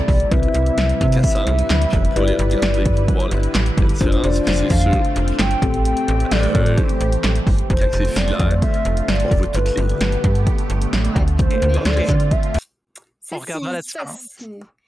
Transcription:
Already playing: analog synth pad C3 G3 A3 E4, soft synth lead D5
0.08 fm bass B1, kick, open hi-hat
0.20 closed hi-hat
0.31 fm bass C2, analog synth pad G3 B4, tine electric piano C4 E4 B4, soft synth lead E5, kick, closed hi-hat
0.43 closed hi-hat
0.54 fm bass C2, closed hi-hat
0.66 closed hi-hat
0.78 fm bass C2, snare, closed hi-hat
0.89 closed hi-hat
1.01 fm bass C3, kick, closed hi-hat
1.12 closed hi-hat
1.17 soft synth lead F5
1.24 soft synth lead E5, kick, closed hi-hat
1.35 closed hi-hat
1.47 fm bass C2, closed hi-hat
1.59 closed hi-hat
1.70 fm bass D2, snare, clap, closed hi-hat
1.82 closed hi-hat
1.93 fm bass F1, kick, closed hi-hat
2.05 closed hi-hat
2.16 fm bass G1, analog synth pad D3, tine electric piano E4 G4 B4, soft synth lead D5, closed hi-hat
2.28 closed hi-hat
2.39 fm bass G1, closed hi-hat
2.51 closed hi-hat
2.62 fm bass G1, snare, closed hi-hat
2.74 closed hi-hat
2.86 fm bass G2, kick, closed hi-hat
2.97 closed hi-hat
3.08 kick, closed hi-hat
3.20 closed hi-hat
3.31 fm bass G1, closed hi-hat
3.43 closed hi-hat
3.55 fm bass A1, snare, clap, closed hi-hat
3.66 closed hi-hat
3.77 fm bass G1, kick, closed hi-hat
3.89 closed hi-hat
4.01 fm bass F1, analog synth pad A3 C4 F4, tine electric piano D4 F4 C5, kick, closed hi-hat
4.12 closed hi-hat
4.24 fm bass F1, soft synth lead D5, closed hi-hat
4.36 closed hi-hat
4.47 fm bass F1, snare, closed hi-hat
4.59 closed hi-hat
4.70 fm bass F2, soft synth lead F5, kick, closed hi-hat
4.82 closed hi-hat
4.93 kick, closed hi-hat
5.05 closed hi-hat
5.16 fm bass F1, closed hi-hat
5.28 closed hi-hat
5.39 fm bass G1, soft synth lead G5, snare, clap, closed hi-hat
5.51 closed hi-hat
5.62 fm bass A1, analog synth pad E3 G4, tine electric piano C4 G4 A4, kick, closed hi-hat
5.74 closed hi-hat
5.85 soft synth lead G5, closed hi-hat
5.97 closed hi-hat
6.08 fm bass A1, closed hi-hat
6.20 closed hi-hat
6.31 fm bass A1, soft synth lead D5, snare, closed hi-hat
6.43 closed hi-hat
6.55 fm bass A2, kick, closed hi-hat
6.66 closed hi-hat
6.77 soft synth lead C5, kick, closed hi-hat
6.89 closed hi-hat
7.01 fm bass A1, closed hi-hat
7.12 closed hi-hat
7.24 fm bass A1, snare, clap, closed hi-hat
7.35 closed hi-hat
7.47 fm bass G1, kick, open hi-hat
7.59 closed hi-hat
7.70 fm bass F1, analog synth pad D3 A3 C4 F4, soft synth lead C5, kick, closed hi-hat
7.81 closed hi-hat
7.93 fm bass F1, closed hi-hat
8.05 closed hi-hat
8.16 fm bass F1, soft synth lead D5, snare, closed hi-hat
8.28 closed hi-hat
8.39 fm bass F2, kick, closed hi-hat
8.51 closed hi-hat
8.62 soft synth lead E5, kick, closed hi-hat
8.74 closed hi-hat
8.85 fm bass F1, closed hi-hat
8.97 closed hi-hat
9.02 soft synth lead E5
9.08 fm bass G1, soft synth lead D5, snare, closed hi-hat
9.20 closed hi-hat
9.31 fm bass F1, kick, closed hi-hat
9.43 closed hi-hat
9.54 fm bass G1, analog synth pad A3 B3 G4, soft synth lead B4, closed hi-hat
9.66 closed hi-hat
9.77 fm bass G1, closed hi-hat
9.89 closed hi-hat
10.01 fm bass G1, snare, closed hi-hat
10.12 closed hi-hat
10.24 fm bass G2, kick, closed hi-hat
10.35 closed hi-hat
10.47 kick, closed hi-hat
10.58 closed hi-hat
10.70 fm bass G1, closed hi-hat
10.82 closed hi-hat
10.93 fm bass A1, snare, closed hi-hat
11.05 closed hi-hat
11.16 fm bass D2, analog synth pad C4 F4, kick, closed hi-hat
11.28 closed hi-hat
11.39 soft synth lead C5, kick, closed hi-hat
11.51 closed hi-hat
11.62 fm bass D2, closed hi-hat
11.74 closed hi-hat
11.85 fm bass D2, soft synth lead D5, snare, closed hi-hat
11.97 closed hi-hat
12.09 fm bass D3, kick, closed hi-hat
12.20 closed hi-hat
12.31 soft synth lead E5, kick, closed hi-hat
12.43 closed hi-hat
12.54 fm bass D2, closed hi-hat

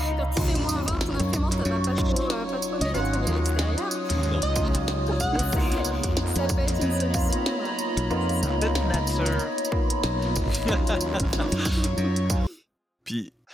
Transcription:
Already playing: wobble bass C#2, tine electric piano A#3 B3 D#4 F4, ambient pad D#5 F5 A#5 B5, swell
0.37 wobble bass D#2, tine electric piano F#3 C#4 D#4 F4, ambient pad F#3 C#5 C#6, kick, crash, tambourine, sub drop
0.55 closed hi-hat, tambourine
0.69 tambourine
0.88 wobble bass G#1, kick, closed hi-hat, tambourine
1.01 snare, tambourine
1.20 fingered electric bass F#2, closed hi-hat, tambourine
1.33 kick, tambourine
1.52 snare, closed hi-hat, tambourine
1.65 fingered electric bass F#2, tambourine
1.84 closed hi-hat, tambourine
1.98 tine electric piano F#3 C#4 D#4 F4, kick
2.16 closed hi-hat, tambourine
2.30 snare, tambourine
2.49 tambourine
2.62 tambourine
2.81 fingered electric bass C#2, digital synth lead D#5, closed hi-hat, tambourine
2.94 fingered electric bass G#1, tine electric piano F#3 C#4 D#4 F4, digital synth lead F#5, ambient pad D#6, tambourine
3.14 closed hi-hat, tambourine
3.27 wobble bass D#2, tambourine
3.46 closed hi-hat, tambourine
3.59 snare, tambourine
3.78 closed hi-hat, tambourine
3.91 tambourine
4.10 wobble bass D#2, snare, closed hi-hat, tambourine
4.23 tambourine
4.42 wobble bass C#2, digital synth lead D#5, closed hi-hat, tambourine
4.56 tine electric piano F#3 C#4 D#4 F4, kick, tambourine
4.75 fingered electric bass C#2, closed hi-hat, tambourine
4.88 snare, tambourine
5.07 tambourine
5.19 fingered electric bass C2, digital synth lead F#5, kick, tambourine
5.39 fingered electric bass C#2, closed hi-hat, tambourine
5.52 wobble bass C#2, tine electric piano A#3 B3 D#4 F4, ambient pad D#5 A#5 B5, kick, tambourine
5.72 closed hi-hat, tambourine
5.84 tambourine
6.04 wobble bass F2, kick, closed hi-hat, tambourine
6.17 snare, tambourine
6.36 fingered electric bass F2, closed hi-hat, tambourine
6.49 kick, tambourine
6.68 snare, closed hi-hat, tambourine
6.81 fingered electric bass F2, tambourine
7.00 closed hi-hat, tambourine
7.14 tine electric piano A#3 B3 D#4 F4, kick, tambourine
7.33 closed hi-hat, tambourine
7.46 snare, tambourine
7.65 tambourine
7.79 tambourine
7.97 fingered electric bass B1, closed hi-hat, tambourine
8.10 fingered electric bass F2, tine electric piano A#3 B3 D#4 F4, tambourine
8.29 closed hi-hat, tambourine
8.43 wobble bass C#2, tambourine
8.62 closed hi-hat, tambourine
8.75 snare, tambourine
8.94 fingered electric bass C#2, closed hi-hat, tambourine
9.07 tambourine
9.26 snare, closed hi-hat, tambourine
9.39 tambourine
9.58 closed hi-hat, tambourine
9.65 tambourine
9.72 tine electric piano A#3 B3 D#4 F4, kick
9.90 closed hi-hat
10.03 fingered electric bass B1, snare, tambourine
10.22 tambourine
10.36 wobble bass G#1, kick, tambourine
10.55 closed hi-hat, tambourine
10.68 wobble bass D#2, tine electric piano F#3 C#4 D#4 F4, ambient pad F#3 C#6, kick, tambourine
10.87 closed hi-hat, tambourine
11.01 tambourine
11.20 wobble bass G#1, kick, closed hi-hat, tambourine
11.33 snare, tambourine
11.52 fingered electric bass F#2, closed hi-hat, tambourine
11.65 kick, tambourine
11.84 snare, closed hi-hat, tambourine
11.97 fingered electric bass F#2, tambourine
12.16 closed hi-hat, tambourine
12.30 tine electric piano F#3 C#4 D#4 F4, kick, tambourine

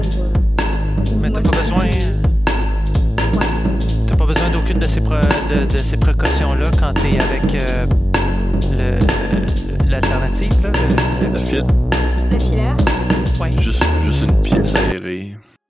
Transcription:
Already playing: detuned saw bass G#1
0.03 shaker
0.11 shaker
0.35 kick
0.59 cross-stick, shaker
0.98 low bongo
1.06 detuned saw bass G#1, shaker
1.45 kick, low bongo, shaker
1.53 cross-stick, shaker
1.76 low bongo
1.92 kick, shaker
2.00 shaker
2.24 kick
2.47 cross-stick, shaker
2.86 shaker
2.94 detuned saw bass A1, kick, shaker
3.18 cross-stick
3.33 low bongo, shaker
3.41 cross-stick, shaker
3.65 low bongo
3.80 shaker
3.88 shaker
4.13 kick
4.36 cross-stick, shaker
4.75 low bongo
4.83 detuned saw bass A1, shaker
5.22 kick, low bongo, shaker
5.31 cross-stick, shaker
5.54 low bongo
5.70 kick, shaker
5.78 shaker
6.02 kick
6.17 detuned saw bass A1
6.25 detuned saw bass C#2, cross-stick, shaker
6.49 detuned saw bass B1
6.65 shaker
6.73 detuned saw bass F#1, kick, shaker
6.96 cross-stick
7.12 low bongo, shaker
7.20 cross-stick, shaker
7.43 low bongo
7.59 shaker
7.67 shaker
7.91 kick
8.14 cross-stick, shaker
8.53 low bongo
8.62 detuned saw bass F#1, shaker
9.01 kick, low bongo, shaker
9.09 cross-stick, shaker
9.32 low bongo
9.48 kick, shaker
9.56 shaker
9.80 kick
10.03 cross-stick, shaker
10.42 shaker
10.51 detuned saw bass B1, kick, shaker
10.74 cross-stick
10.90 low bongo, shaker
10.98 cross-stick, shaker
11.21 low bongo
11.37 shaker
11.45 shaker
11.69 kick
11.92 cross-stick, shaker
12.31 low bongo
12.39 detuned saw bass B1, shaker
12.79 kick, low bongo, shaker
12.87 cross-stick, shaker
13.10 cross-stick, low bongo
13.26 kick, shaker
13.34 shaker
13.58 kick
13.74 detuned saw bass B1
13.81 detuned saw bass D#2, cross-stick, shaker
14.06 detuned saw bass C#2
14.20 shaker
14.29 detuned saw bass G#1, kick
14.44 shaker
14.52 low bongo
14.67 shaker
14.76 cross-stick

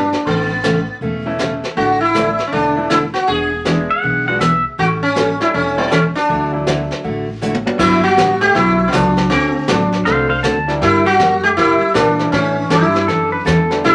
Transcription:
Already playing: upright bass G2, sitar D4
0.13 snare
0.26 upright bass A1, steel-string acoustic guitar C#3 E3 A3 C#4 A4, sitar B3, brush sweep
0.64 steel-string acoustic guitar C#3 E3 A3 C#4 A4, snare, hi-hat pedal
1.01 upright bass E1, steel-string acoustic guitar C#3 E3 A3 C#4 A4, brush sweep
1.26 upright piano E3 A3 C#4 E4
1.38 steel-string acoustic guitar C#3 E3 A3 C#4 A4, snare, hi-hat pedal
1.64 snare
1.77 upright bass A1, steel-string acoustic guitar D3 A3 D4 E4 A4, sitar F#4, brush sweep
2.01 sitar E4
2.14 steel-string acoustic guitar D3 A3 D4 E4 A4, upright piano E3 A3 D4 E4, snare, hi-hat pedal
2.39 snare
2.47 sitar C#4
2.52 upright bass E1, steel-string acoustic guitar D3 A3 D4 E4 A4, sitar D4, brush sweep
2.76 upright piano E3 A3 D4 E4
2.90 steel-string acoustic guitar D3 A3 D4 E4 A4, sitar E4, snare, hi-hat pedal
3.14 sitar F#4, snare
3.27 upright bass E1, steel-string acoustic guitar E3 B3 D4 G#4, sitar G#4, brush sweep
3.65 steel-string acoustic guitar E3 B3 D4 G#4, upright piano G#3 B3 D4 E4, snare, hi-hat pedal
3.91 pedal steel guitar F#5
4.02 upright bass B1, steel-string acoustic guitar E3 B3 D4 G#4, brush sweep
4.28 upright piano G#3 B3 D4 F#4, pedal steel guitar F#5
4.40 steel-string acoustic guitar E3 B3 D4 G#4, pedal steel guitar E5, snare, hi-hat pedal
4.78 upright bass A1, steel-string acoustic guitar E3 G3 C#4 E4 A4, sitar F#4, brush sweep
5.03 sitar C#4
5.16 steel-string acoustic guitar E3 G3 C#4 E4 A4, snare, hi-hat pedal
5.40 upright piano G3 A3 C#4 E4, sitar E4, snare
5.53 upright bass E1, steel-string acoustic guitar E3 G3 C#4 E4 A4, sitar C#4, brush sweep
5.77 upright piano G3 A3 C#4 E4, sitar B3
5.91 steel-string acoustic guitar E3 G3 C#4 E4 A4, sitar C#4, snare, hi-hat pedal
6.16 sitar D4, snare
6.29 upright bass D2, steel-string acoustic guitar D3 F#3 A3 E4 F#4, brush sweep
6.52 upright piano F#3 A3 D4 E4
6.66 steel-string acoustic guitar D3 F#3 A3 E4 F#4, snare, hi-hat pedal
6.91 snare
7.04 upright bass A1, steel-string acoustic guitar D3 F#3 A3 E4 F#4, brush sweep
7.41 steel-string acoustic guitar D3 F#3 A3 E4 F#4, hi-hat pedal
7.55 high tom
7.66 upright piano G3 B3 D4 F#4, high tom
7.79 upright bass G1, steel-string acoustic guitar D3 F#3 B3 D4 G4, sitar E4, brush sweep, kick, snare, crash
8.04 hollow-body jazz guitar G3, sitar F#4
8.17 upright bass A1, steel-string acoustic guitar D3 F#3 B3 D4 G4, snare, hi-hat pedal
8.40 hollow-body jazz guitar A3, sitar G4, snare
8.55 upright bass B1, steel-string acoustic guitar D3 F#3 B3 D4 G4, sitar E4, brush sweep, snare
8.88 hollow-body jazz guitar D3, sitar B3
8.92 upright bass C#2, steel-string acoustic guitar D3 F#3 B3 D4 G4, sitar D4, snare, hi-hat pedal
9.17 snare
9.30 upright bass D2, steel-string acoustic guitar D3 A3 C4 F#4 A4, sitar C4, brush sweep, snare
9.68 upright bass A1, steel-string acoustic guitar D3 A3 C4 F#4 A4, hollow-body jazz guitar F#3, sitar D4, snare, hi-hat pedal
9.92 snare
10.05 upright bass C2, steel-string acoustic guitar D3 A3 C4 F#4 A4, pedal steel guitar C5 F5, brush sweep, snare
10.29 pedal steel guitar C5 F5
10.43 upright bass D2, steel-string acoustic guitar D3 A3 C4 F#4 A4, pedal steel guitar A5, snare, hi-hat pedal
10.67 upright piano E3 G3 A#3 D4 E4, snare
10.81 upright bass G2, steel-string acoustic guitar D3 G3 A#3 E4 G4, sitar E4, brush sweep, snare
11.06 hollow-body jazz guitar G3, sitar F#4
11.19 upright bass F#2, steel-string acoustic guitar D3 G3 A#3 E4 G4, snare, hi-hat pedal
11.44 hollow-body jazz guitar A3, sitar G4
11.57 upright bass G2, steel-string acoustic guitar D3 G3 A#3 E4 G4, sitar E4, brush sweep, snare
11.94 upright bass A#2, steel-string acoustic guitar D3 G3 A#3 E4 G4, hollow-body jazz guitar E3, sitar D4, snare, hi-hat pedal
12.19 upright piano E3 G3 A3 C#4 E4, snare
12.32 upright bass A2, steel-string acoustic guitar E3 G3 C#4 E4 A4, sitar C#4, brush sweep, snare
12.70 upright bass G2, steel-string acoustic guitar E3 G3 C#4 E4 A4, sitar E4, snare, hi-hat pedal
12.95 snare
13.07 upright bass F#2, steel-string acoustic guitar E3 G3 C#4 E4 A4, pedal steel guitar A4, brush sweep, snare
13.32 pedal steel guitar B4
13.45 upright bass E2, steel-string acoustic guitar E3 G3 C#4 E4 A4, pedal steel guitar A4, snare, hi-hat pedal
13.70 upright piano D3 G3 A3 B3 D4, snare
13.84 upright bass B1, steel-string acoustic guitar G3 B3 D4 A4, sitar E4, brush sweep, snare

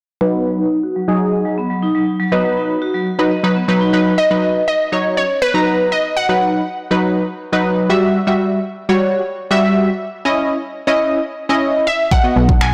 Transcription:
0.21 analog polysynth F#3 D#4 B4, vibraphone F#3
0.34 vibraphone B3
0.46 vibraphone F#3
0.59 vibraphone D#4
0.83 vibraphone F#4
0.96 vibraphone F#3
1.08 analog polysynth F#3 D#4 G#4
1.33 vibraphone D#5
1.45 vibraphone F#3
1.58 vibraphone B3
1.70 vibraphone F#3
1.83 vibraphone D#4
1.95 vibraphone F#3
2.20 vibraphone F#3
2.32 analog polysynth F#3 D#4 B4, vibraphone B3
2.45 vibraphone F#3
2.57 vibraphone D#4
2.82 vibraphone F#4
2.94 vibraphone F#3
3.19 analog polysynth F#3 D#4 B4
3.31 vibraphone D#5
3.43 analog polysynth F#3 D#4 B4, vibraphone F#3
3.56 vibraphone B3
3.68 analog polysynth F#3 D#4 B4, vibraphone F#3
3.81 vibraphone D#4
3.93 analog polysynth F#3 D#4 B4, vibraphone F#3
4.18 synth pluck D#5
4.30 analog polysynth F#3 D#4 B4
4.68 synth pluck D#5
4.92 analog polysynth F#3 D#4 C#5
5.17 synth pluck C#5
5.42 synth pluck B4
5.54 analog polysynth F#3 D#4 A#5
5.92 synth pluck D#5
6.17 synth pluck F#5
6.29 analog polysynth F#3 D#4 B4
6.91 analog polysynth F#3 D#4 B4
7.52 analog polysynth F#3 D#4 B4
7.90 analog polysynth G3 F#4 E5
8.27 analog polysynth G3 F#4 E5
8.89 analog polysynth G3 F#4 C#5
9.51 analog polysynth G3 F#4 E5
10.25 analog polysynth C#4 E4 D#5
10.87 analog polysynth C#4 E4 D#5
11.49 analog polysynth C#4 E4 D#5
11.87 synth pluck E5
12.11 synth pluck F#5, kick
12.24 analog polysynth B3 F#4 D#5
12.36 analog synth bass B1
12.49 kick
12.61 synth pluck G#5, finger snap

